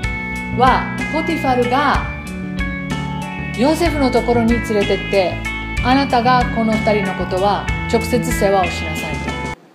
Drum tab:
HH |x-x-x-x-x-x-|x-x-x-x-x-x-|x-x-x-x-x-x-|x-x-x-x-x-x-|
SD |------o-----|------o-----|------o-----|------o-----|
BD |o---o-------|o---o-------|o---o-------|o---o-------|

HH |x-x-x-------|
SD |------o-oooo|
BD |o---o-------|